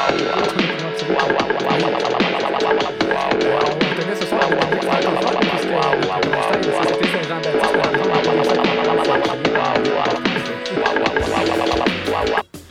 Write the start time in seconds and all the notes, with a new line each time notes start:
Already playing: F#1 F#3 E4 A4 C#5
0.09 kick, closed hi-hat
0.19 closed hi-hat, ride
0.39 G#1, kick, closed hi-hat
0.44 closed hi-hat
0.49 closed hi-hat
0.59 snare, closed hi-hat, ride
0.69 cross-stick
0.79 closed hi-hat
0.99 closed hi-hat, ride
1.10 F#1
1.19 cross-stick, open hi-hat
1.30 F#1, cross-stick
1.39 kick, closed hi-hat, ride
1.50 cross-stick
1.60 F#1, closed hi-hat
1.70 snare, closed hi-hat
1.80 E1, closed hi-hat, ride
2.00 closed hi-hat
2.05 closed hi-hat
2.10 closed hi-hat
2.20 F#1, snare, closed hi-hat, ride
2.40 closed hi-hat
2.60 A1, closed hi-hat, ride
2.71 cross-stick
2.80 G#1, kick, open hi-hat
3.01 F#1, kick, closed hi-hat, ride
3.11 cross-stick
3.21 closed hi-hat
3.31 kick, closed hi-hat
3.41 closed hi-hat, ride
3.61 G#1, kick, closed hi-hat
3.66 closed hi-hat
3.71 closed hi-hat
3.81 snare, closed hi-hat, ride
3.92 cross-stick
4.01 closed hi-hat
4.21 closed hi-hat, ride
4.32 F#1
4.42 cross-stick, open hi-hat
4.52 F#1, cross-stick
4.62 kick, closed hi-hat, ride
4.72 cross-stick
4.82 F#1, closed hi-hat
4.92 snare, closed hi-hat
5.02 E1, closed hi-hat, ride
5.22 closed hi-hat
5.27 closed hi-hat
5.33 closed hi-hat
5.42 E1, snare, closed hi-hat, ride
5.62 F#1, closed hi-hat
5.82 closed hi-hat, ride
5.93 cross-stick
6.02 F#2, kick, open hi-hat
6.23 A1 B3 E4 A4, kick, closed hi-hat, ride
6.33 cross-stick
6.43 closed hi-hat
6.53 kick, closed hi-hat
6.63 G#1, closed hi-hat, ride
6.83 B1, kick, closed hi-hat
6.88 closed hi-hat
6.94 closed hi-hat
7.03 snare, closed hi-hat, ride
7.14 cross-stick
7.23 closed hi-hat
7.43 closed hi-hat, ride
7.54 A1
7.64 cross-stick, open hi-hat
7.74 A1, cross-stick
7.84 kick, closed hi-hat, ride
7.94 cross-stick
8.04 A1, closed hi-hat
8.14 snare, closed hi-hat
8.24 E1, closed hi-hat, ride
8.44 closed hi-hat
8.49 closed hi-hat
8.55 closed hi-hat
8.64 A1, snare, closed hi-hat, ride
8.84 closed hi-hat
9.05 C#2, closed hi-hat, ride
9.15 cross-stick
9.25 B1, kick, open hi-hat
9.45 A1 B4, kick, closed hi-hat, ride
9.55 cross-stick
9.65 closed hi-hat
9.75 kick, closed hi-hat
9.85 G#1, closed hi-hat, ride
10.05 B1, kick, closed hi-hat
10.10 closed hi-hat
10.16 closed hi-hat
10.25 snare, closed hi-hat, ride
10.36 cross-stick
10.46 closed hi-hat
10.66 closed hi-hat, ride
10.76 A1
10.86 cross-stick, open hi-hat
10.96 A1, cross-stick
11.06 kick, closed hi-hat, ride
11.16 cross-stick
11.26 A1, closed hi-hat
11.37 snare, closed hi-hat
11.46 E1, closed hi-hat, ride
11.66 open hi-hat
11.72 closed hi-hat
11.77 closed hi-hat
11.86 snare, closed hi-hat, ride
12.07 A1, closed hi-hat
12.27 closed hi-hat, ride
12.37 cross-stick